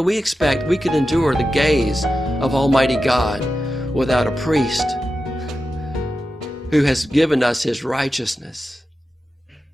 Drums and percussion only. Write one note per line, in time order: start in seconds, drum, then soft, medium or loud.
0.42 kick soft
0.42 cross-stick soft
0.42 closed hi-hat soft
0.65 closed hi-hat soft
0.88 closed hi-hat soft
1.11 kick soft
1.11 cross-stick medium
1.11 closed hi-hat soft
1.34 kick medium
1.34 closed hi-hat soft
1.57 closed hi-hat soft
1.80 cross-stick medium
1.80 closed hi-hat soft
2.03 kick soft
2.03 closed hi-hat soft
2.26 kick soft
2.26 closed hi-hat soft
2.49 closed hi-hat soft
2.72 cross-stick medium
2.72 closed hi-hat soft
2.95 kick soft
2.95 closed hi-hat soft
3.18 kick medium
3.18 closed hi-hat soft
3.41 cross-stick medium
3.41 closed hi-hat soft
3.64 closed hi-hat soft
3.87 kick soft
3.87 closed hi-hat soft
4.10 kick soft
4.10 cross-stick soft
4.10 closed hi-hat soft
4.33 closed hi-hat soft
4.55 closed hi-hat soft
4.79 kick soft
4.79 cross-stick medium
4.79 closed hi-hat soft
5.02 kick medium
5.02 closed hi-hat soft
5.25 closed hi-hat soft
5.48 cross-stick medium
5.48 closed hi-hat soft
5.72 kick soft
5.72 closed hi-hat soft
5.95 kick medium
5.95 closed hi-hat soft
6.18 closed hi-hat soft
6.41 cross-stick medium
6.41 closed hi-hat soft
6.64 kick soft
6.64 closed hi-hat soft
6.87 kick medium
6.87 closed hi-hat soft
7.10 cross-stick medium
7.10 closed hi-hat soft
7.34 closed hi-hat soft
7.56 kick soft
7.56 closed hi-hat soft